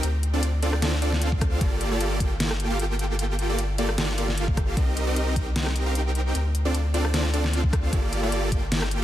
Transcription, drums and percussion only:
0.03 closed hi-hat medium
0.23 closed hi-hat medium
0.43 closed hi-hat medium
0.63 closed hi-hat medium
0.73 cross-stick medium
0.82 snare loud
0.82 closed hi-hat medium
1.02 closed hi-hat medium
1.13 snare soft
1.22 closed hi-hat medium
1.32 kick medium
1.41 kick loud
1.41 cross-stick medium
1.41 closed hi-hat medium
1.61 kick loud
1.61 closed hi-hat medium
1.81 closed hi-hat medium
2.01 closed hi-hat medium
2.20 kick medium
2.20 closed hi-hat medium
2.40 snare loud
2.40 closed hi-hat medium
2.51 cross-stick medium
2.60 closed hi-hat medium
2.80 closed hi-hat medium
2.99 closed hi-hat medium
3.19 closed hi-hat medium
3.39 closed hi-hat medium
3.59 closed hi-hat medium
3.78 closed hi-hat medium
3.89 cross-stick medium
3.98 snare loud
3.98 closed hi-hat medium
4.18 closed hi-hat medium
4.28 snare soft
4.38 closed hi-hat medium
4.48 kick medium
4.57 kick loud
4.57 cross-stick medium
4.57 closed hi-hat medium
4.77 kick loud
4.77 closed hi-hat medium
4.97 closed hi-hat medium
5.16 closed hi-hat medium
5.36 kick medium
5.36 closed hi-hat medium
5.56 snare loud
5.56 closed hi-hat medium
5.66 cross-stick medium
5.76 closed hi-hat medium
5.95 closed hi-hat medium
6.15 closed hi-hat medium
6.35 closed hi-hat medium
6.55 closed hi-hat medium
6.75 closed hi-hat medium
6.94 closed hi-hat medium
7.05 cross-stick medium
7.14 snare loud
7.14 closed hi-hat medium
7.34 closed hi-hat medium
7.44 snare soft
7.53 closed hi-hat medium
7.64 kick medium
7.73 kick loud
7.73 cross-stick medium
7.73 closed hi-hat medium
7.93 kick loud
7.93 closed hi-hat medium
8.13 closed hi-hat medium
8.32 closed hi-hat medium
8.52 kick medium
8.52 closed hi-hat medium
8.72 snare loud
8.72 closed hi-hat medium
8.82 cross-stick medium
8.91 closed hi-hat medium

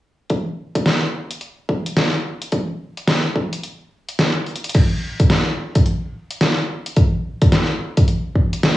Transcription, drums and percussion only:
0.30 kick loud
0.30 closed hi-hat medium
0.75 kick loud
0.75 closed hi-hat medium
0.86 snare loud
0.86 closed hi-hat medium
1.31 closed hi-hat medium
1.41 closed hi-hat medium
1.69 kick loud
1.86 closed hi-hat medium
1.97 snare loud
1.97 closed hi-hat medium
2.42 closed hi-hat medium
2.52 kick loud
2.52 closed hi-hat medium
2.97 closed hi-hat medium
3.08 snare loud
3.08 closed hi-hat medium
3.36 kick loud
3.53 closed hi-hat medium
3.63 closed hi-hat medium
4.09 closed hi-hat medium
4.19 snare loud
4.19 closed hi-hat medium
4.46 closed hi-hat medium
4.56 closed hi-hat medium
4.64 closed hi-hat medium
4.69 closed hi-hat medium
4.74 kick loud
4.74 closed hi-hat medium
4.74 crash medium
5.20 kick loud
5.20 closed hi-hat medium
5.30 snare loud
5.30 closed hi-hat medium
5.75 kick loud
5.75 closed hi-hat medium
5.86 closed hi-hat medium
6.31 closed hi-hat medium
6.41 snare loud
6.41 closed hi-hat medium
6.86 closed hi-hat medium
6.96 kick loud
6.96 closed hi-hat medium
7.42 kick loud
7.42 closed hi-hat medium
7.52 snare loud
7.52 closed hi-hat medium
7.97 kick loud
7.97 closed hi-hat medium
8.08 closed hi-hat medium
8.36 kick medium
8.53 closed hi-hat medium
8.63 snare loud
8.63 closed hi-hat medium

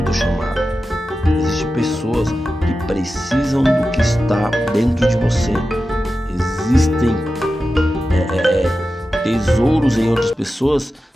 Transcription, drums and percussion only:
0.07 calabash click soft
0.23 calabash click soft
0.57 calabash click soft
0.90 calabash click soft
1.09 calabash click soft
1.23 calabash thump medium
1.23 calabash click soft
1.43 calabash click soft
1.93 calabash thump soft
2.12 calabash thump soft
2.27 calabash click soft
2.46 calabash click soft
2.61 calabash thump medium
2.81 calabash click soft
3.64 calabash click soft
3.83 calabash click soft
3.98 calabash thump medium
4.33 calabash click soft
4.53 calabash click soft
4.68 calabash click medium
5.37 calabash thump medium
5.55 calabash click medium
6.39 calabash click soft
6.58 calabash click soft
6.74 calabash thump medium
7.07 calabash click soft
7.27 calabash click soft
7.42 calabash click medium
8.10 calabash thump medium
8.29 calabash click soft
9.14 calabash click soft
9.48 calabash thump medium
9.82 calabash click soft
10.02 calabash click soft
10.16 calabash click medium

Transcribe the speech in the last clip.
o teu chamado. Existem pessoas que precisam do que está dentro de você. Existem é, é, é, tesouros em outras pessoas